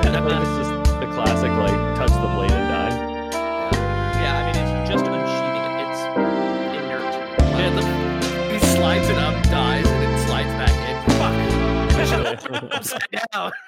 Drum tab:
CC |------|------|------|x-----|
HH |xxxxxx|xxxxxx|------|-xxxxx|
SD |--rr--|--rr--|------|--oo--|
BD |o-o--o|o-----|------|o----o|

CC |------|
HH |xxxxxx|
SD |---o--|
BD |o-o--o|